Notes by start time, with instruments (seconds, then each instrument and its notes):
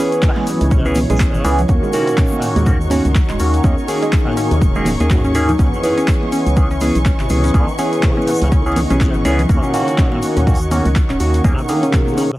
Already playing: tine electric piano E3, analog synth pad E4 B4 C#5 D#5 G#5, ambient pad E4 C#5 G#5 B5, violin section C#6
0.00 tine electric piano B3 C#4 G#4
0.12 closed hi-hat, shaker
0.22 kick, clap, closed hi-hat, shaker
0.36 synth arpeggio sound G#3, high conga
0.47 open hi-hat, shaker
0.61 fm bass C#2, closed hi-hat, shaker
0.71 synth arpeggio sound C#4, kick, closed hi-hat, shaker
0.85 tine electric piano E3 B3 C#4 G#4, shaker
0.95 open hi-hat, high conga, low conga, shaker
1.10 fm bass B1, tine electric piano E3 B3 C#4 G#4, synth arpeggio sound G#3, closed hi-hat, shaker
1.20 kick, clap, closed hi-hat, shaker
1.34 fm bass G#1, shaker
1.44 fm bass C#2, tine electric piano E3 B3 C#4 G#4, synth arpeggio sound C#4, open hi-hat, shaker
1.59 closed hi-hat, low conga, shaker
1.68 fm bass D#2, tine electric piano D#3 A#3 C#4 F#4, ambient pad D#4, analog synth pad F#4 A#4 D#5 F#5, kick, closed hi-hat, high conga, shaker
1.83 synth arpeggio sound G#3, shaker
1.93 tine electric piano D#3 A#3 C#4 F#4, open hi-hat, shaker
2.07 ambient pad A#5, closed hi-hat, shaker
2.17 synth arpeggio sound C#4, kick, clap, closed hi-hat, shaker
2.33 high conga
2.38 ambient pad F#5, open hi-hat
2.42 shaker
2.56 fm bass D#2, synth arpeggio sound G#3, closed hi-hat, shaker
2.66 tine electric piano D#3 A#3 C#4 F#4, kick, closed hi-hat, shaker
2.81 shaker
2.90 tine electric piano D#3 A#3 C#4 F#4, synth arpeggio sound C#4, open hi-hat, high conga, shaker
3.05 fm bass C#2, closed hi-hat, shaker
3.15 kick, clap, closed hi-hat, shaker
3.29 fm bass D#1, synth arpeggio sound G#3, clap, shaker
3.39 fm bass D#2, tine electric piano D#3 A#3 C#4 F#4, open hi-hat, shaker
3.54 closed hi-hat, shaker
3.64 fm bass D#2, tine electric piano D#3 A#3 C#4 G#4, synth arpeggio sound C#4, analog synth pad C#5 G#5, kick, closed hi-hat, high conga, shaker
3.78 shaker
3.88 tine electric piano D#3 A#3 C#4 G#4, ambient pad G#5, open hi-hat, shaker
4.02 synth arpeggio sound G#3, closed hi-hat, shaker
4.13 kick, clap, closed hi-hat, shaker
4.27 high conga
4.37 synth arpeggio sound C#4, open hi-hat, shaker
4.51 fm bass D#2, closed hi-hat, shaker
4.62 fm bass D#1, kick, closed hi-hat, shaker
4.75 tine electric piano D#3 A#3 C#4 G#4, synth arpeggio sound G#3, shaker
4.85 open hi-hat, high conga, low conga, shaker
5.00 fm bass D#2, tine electric piano D#3 A#3 C#4 G#4, closed hi-hat, shaker
5.10 synth arpeggio sound F#4, kick, clap, closed hi-hat, shaker
5.24 synth arpeggio sound C#4, shaker
5.35 tine electric piano D#3 A#3 C#4 G#4, open hi-hat, shaker
5.48 synth arpeggio sound D#4, closed hi-hat, low conga, shaker
5.59 fm bass C#2, tine electric piano E3 B3 C#4 G#4, synth arpeggio sound C#4, ambient pad E4, analog synth pad E4 B4 C#5 D#5, kick, closed hi-hat, high conga, shaker
5.74 shaker
5.83 tine electric piano E3 B3 C#4 G#4, open hi-hat, shaker
5.98 synth arpeggio sound C#4, closed hi-hat, shaker
6.07 kick, clap, closed hi-hat, shaker
6.23 high conga
6.32 synth arpeggio sound C#4, open hi-hat, shaker
6.46 fm bass C#2, closed hi-hat, shaker
6.56 tine electric piano E3 B3 C#4 G#4, kick, closed hi-hat, shaker
6.71 synth arpeggio sound C#4, shaker
6.81 tine electric piano E3 B3 C#4 G#4, open hi-hat, high conga, shaker
6.95 fm bass B1, closed hi-hat, shaker
7.05 synth arpeggio sound C#4, kick, clap, closed hi-hat, shaker
7.19 fm bass G#1, ambient pad B5, clap, shaker
7.29 fm bass C#2, tine electric piano E3 B3 C#4 G#4, open hi-hat, shaker
7.44 synth arpeggio sound C#4, closed hi-hat, shaker
7.54 fm bass C#2, tine electric piano E3 B3 C#4 G#4, analog synth pad F#5, kick, closed hi-hat, high conga, shaker
7.68 shaker
7.78 tine electric piano E3 B3 C#4 G#4, synth arpeggio sound C#4, open hi-hat, shaker
7.93 closed hi-hat, shaker
8.03 kick, clap, closed hi-hat, shaker
8.17 synth arpeggio sound C#4, high conga
8.27 open hi-hat, shaker
8.41 fm bass C#2, closed hi-hat, shaker
8.52 synth arpeggio sound C#4, kick, closed hi-hat, shaker
8.66 tine electric piano E3 B3 C#4 G#4, shaker
8.76 open hi-hat, high conga, low conga, shaker
8.90 fm bass B1, tine electric piano E3 B3 C#4 G#4, synth arpeggio sound C#4, closed hi-hat, shaker
9.00 kick, clap, closed hi-hat, shaker
9.14 fm bass G#1, shaker
9.25 fm bass C#2, tine electric piano E3 B3 C#4 G#4, synth arpeggio sound C#4, open hi-hat, shaker
9.39 closed hi-hat, low conga, shaker
9.49 fm bass D#2, tine electric piano D#3 A#3 C#4 F#4, ambient pad D#4, analog synth pad F#4 A#4, kick, closed hi-hat, high conga, shaker
9.63 synth arpeggio sound C#4, shaker
9.74 tine electric piano D#3 A#3 C#4 F#4, open hi-hat, shaker
9.88 closed hi-hat, shaker
9.98 synth arpeggio sound C#4, kick, clap, closed hi-hat, shaker
10.12 ambient pad F#5, high conga
10.22 open hi-hat, shaker
10.37 fm bass D#2, synth arpeggio sound C#4, ambient pad A#5, closed hi-hat, shaker
10.47 tine electric piano D#3 A#3 C#4 F#4, kick, closed hi-hat, shaker
10.61 shaker
10.71 tine electric piano D#3 A#3 C#4 F#4, synth arpeggio sound C#4, open hi-hat, high conga, shaker
10.85 fm bass C#2, closed hi-hat, shaker
10.95 kick, clap, closed hi-hat, shaker
11.10 fm bass D#1, synth arpeggio sound C#4, clap, shaker
11.20 fm bass D#2, tine electric piano D#3 A#3 C#4 F#4, open hi-hat, shaker
11.34 closed hi-hat, shaker
11.44 fm bass D#2, tine electric piano D#3 A#3 C#4 G#4, synth arpeggio sound C#4, analog synth pad G#4 A#4, kick, closed hi-hat, high conga, shaker
11.58 shaker
11.68 tine electric piano D#3 A#3 C#4 G#4, open hi-hat, shaker
11.83 synth arpeggio sound C#4, closed hi-hat, shaker
11.93 kick, clap, closed hi-hat, shaker
12.07 high conga, shaker
12.18 synth arpeggio sound C#4, open hi-hat, shaker